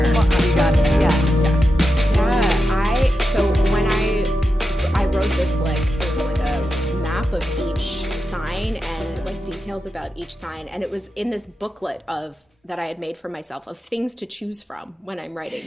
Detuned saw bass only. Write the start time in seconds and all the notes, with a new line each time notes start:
Already playing: A#1
0.57 G1
0.74 C2
1.27 A#1
1.62 C2
1.97 G1
2.15 E1
2.67 D1
3.37 B1
3.55 E1
4.08 D1
4.78 E2
4.95 C2
5.48 A#1
6.18 G1
6.36 C2
6.88 A#1
7.59 G1
7.76 E1
8.29 D1
8.99 B1
9.16 E1
9.69 D1
10.39 E2
10.57 C2
11.09 A#1
11.80 G1
11.97 C2
12.50 A#1
12.85 C2
13.20 G1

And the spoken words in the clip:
Come on. You got that. Yeah. Yeah. Yeah. I, so when I, I wrote this like it was like a map of each sign and like details about each sign and it was in this booklet of that I had made for myself of things to choose from when I'm writing.